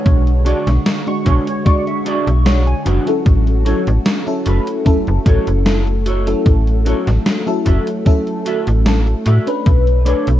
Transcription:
Already playing: D3 G#3 D4 F#4 G#4 C#5
0.06 B1, kick, closed hi-hat
0.27 closed hi-hat
0.45 G#3 D4 F#4 G#4 D5 C#6, closed hi-hat
0.67 B1, snare, closed hi-hat
0.86 snare, closed hi-hat
1.06 G#3 D4 F#4 C#6, closed hi-hat
1.25 B1 D4 F#4 G#4 B4 C#5, kick, closed hi-hat
1.47 C#5, closed hi-hat
1.65 G#3 D4 F#4 D5 C#6, kick, closed hi-hat
1.87 E5, closed hi-hat
2.05 D4 F#4 G#4 D5 E5, closed hi-hat
2.27 B1, closed hi-hat
2.45 G#3 D4 F#4 C#5 F#5, snare, closed hi-hat
2.67 G#5, closed hi-hat
2.85 F#1 D4 F#4 G#4 B4 F#5, closed hi-hat
3.06 F#3 C#4 E4 A4, closed hi-hat
3.26 A1 A3, kick, closed hi-hat
3.47 closed hi-hat
3.65 F#3 C#4 E4 F#4 A4 C#5, closed hi-hat
3.87 A1, closed hi-hat
4.06 snare, closed hi-hat
4.26 F#3 C#4 E4 A4, closed hi-hat
4.45 F#1 F#4 A4 B4, closed hi-hat
4.67 closed hi-hat
4.85 F#1 F#3 C#4 E4 A4, kick, closed hi-hat
5.07 F#1, closed hi-hat
5.26 A1 F#4 A4 C#5, kick, closed hi-hat
5.47 F#1, closed hi-hat
5.65 F#3 C#4 E4 A4, snare, closed hi-hat
5.87 closed hi-hat
6.06 F#4 A4 C#5, closed hi-hat
6.26 F#3 C#4 E4 A4, closed hi-hat
6.46 A1, kick, closed hi-hat
6.67 closed hi-hat
6.85 F#3 C#4 E4 F#4 A4 C#5, closed hi-hat
7.07 A1, snare, closed hi-hat
7.26 snare, closed hi-hat
7.46 F#3 C#4 E4 A4, closed hi-hat
7.65 F#1 F#4 A4 E5, kick, closed hi-hat
7.87 closed hi-hat
8.05 F#3 C#4 E4 A4, kick, closed hi-hat
8.27 closed hi-hat
8.45 F#4 A4 E5, closed hi-hat
8.67 A1, closed hi-hat
8.85 F#3 C#4 E4 A4, snare, closed hi-hat
9.07 closed hi-hat
9.25 A2 F#4 A4 E5, closed hi-hat
9.46 A3 C#4 D4 B4, closed hi-hat
9.66 B1, kick, closed hi-hat
9.87 closed hi-hat
10.05 A3 D4 A4 B4 C#5, closed hi-hat
10.27 B1, closed hi-hat

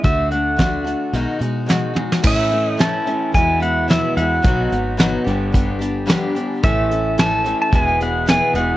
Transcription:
0.03 D2 D3 A3 D4 F#4 E5, kick, closed hi-hat
0.31 A3 D4 F#4 F#5, closed hi-hat
0.56 D3 A3 D4 F#4, kick, snare, closed hi-hat
0.84 A3 D4 F#4, closed hi-hat
1.13 B1 B2 D#3 G#3 D#4 F#4, closed hi-hat
1.39 B2 G#3 D#4 F#4, closed hi-hat
1.66 D#3 G#3 D#4 F#4, snare, closed hi-hat
1.94 G#3 D#4 F#4, high tom
2.12 snare
2.22 A2 E3 A3 C#4 E4, kick, crash
2.27 E5
2.51 A3 C#4 E4, closed hi-hat
2.67 D#5
2.78 A2 E3 A3 C#4 E4 A5, snare, closed hi-hat
3.06 A2 E3 A3 C#4 E4, closed hi-hat
3.32 E2 B2 E3 G#3 B3 E4 G#5, kick, closed hi-hat
3.60 E3 G#3 B3 E4 F#5, closed hi-hat
3.88 E2 B2 E3 G#3 B3 E4 E5, snare, closed hi-hat
4.17 E2 B2 G#3 B3 E4 F#5, closed hi-hat
4.21 E3
4.42 B1 B2 F#3 B3 D#4 F#4, kick, closed hi-hat
4.69 G#1 B3 D#4 F#4, closed hi-hat
4.97 B2 F#3 B3 D#4 F#4, snare, closed hi-hat
5.24 G1 G2 D3 G3 B3 D4 G4, closed hi-hat
5.29 G4
5.52 G3 B3 D4 G4, kick, closed hi-hat
5.79 G3 B3 D4 G4, closed hi-hat
6.06 G2 D3 G3 B3 D4 G4, closed hi-hat
6.10 snare
6.35 G3 B3 D4 G4, closed hi-hat
6.63 A1 A2 E3 A3 C#4 A4 E5, kick, closed hi-hat
6.91 A3 C#4 A4, closed hi-hat
7.18 A2 E3 A3 C#4 A4 A5, snare, closed hi-hat
7.44 A2 E3 C#4 A4, closed hi-hat
7.48 A3
7.62 A5
7.71 E1 E2 B2 E3 G#3 B3 E4, kick, closed hi-hat
7.75 G#4 G#5
8.00 E3 B3 E4 G#4 F#5, closed hi-hat
8.26 E2 B2 E3 B3 E4 G#4 G#5, snare, closed hi-hat
8.54 E1 E2 B2 G#3 B3 E4 G#4 F#5, closed hi-hat
8.58 E3

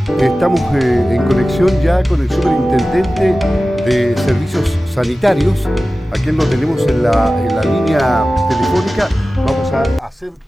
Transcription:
0.06 D3 E3 A3 D4 G4 B4, muted upright bass stroke, ride
0.19 A2 B3 G5, ride
0.56 F#2 A3, hi-hat pedal, ride
0.81 ride
0.93 E2 G3 E5
1.18 D3 G3 C4 F#4 D5
1.30 A1, ride
1.68 B1, hi-hat pedal, ride
2.05 C2, ride
2.30 D3 E3 A3 D4 G4 B4, snare
2.42 D2 B3 G5, ride
2.79 E2 F#3 A3 B3 E4 A4 F#5, hi-hat pedal, ride
3.04 kick, ride
3.16 G2 G3 E5, ride
3.29 E2
3.41 D2 E3 G3 A3 D4 A4 D5, kick, ride
3.54 A2
3.78 ride
3.90 G2, hi-hat pedal, ride
4.15 D3 G3 C4 F#4, snare
4.28 F#2, ride
4.53 E3 A3 D4 E4, snare
4.65 E2, ride
5.02 B1, hi-hat pedal, ride
5.27 E3 A3 D4 G4, muted upright bass stroke, ride
5.40 G1, ride
5.65 F#3 B3 E4 A4
5.77 A1, ride
6.15 B1, hi-hat pedal, ride
6.39 F#3 B3 E4 A4, snare
6.51 A1, ride
6.67 C3 A4
6.76 D3 E3 A3 D4 E4 B4
6.88 D2, ride
7.13 B3 G5, muted upright bass stroke, kick, ride
7.25 F#2, hi-hat pedal
7.49 ride
7.61 E2 E3 G3 A3 D4 G4 E5, ride
7.87 ride
7.99 D2 C4 A5, ride
8.36 F#2, hi-hat pedal
8.49 snare
8.62 A3 C4 D4 F#4, snare
8.73 A2, snare
8.86 snare
8.98 muted upright bass stroke, snare
9.10 G2, kick, crash
9.35 C4, kick
9.47 F2, hi-hat pedal, ride
9.72 A3 A#3 D4 G4 A#4
9.84 C#2 C4, ride

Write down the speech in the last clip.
estamos eh, en conexión ya con el superintendente de servicios sanitarios, a lo tenemos en la, en la línea telefónica. Vamos a hacer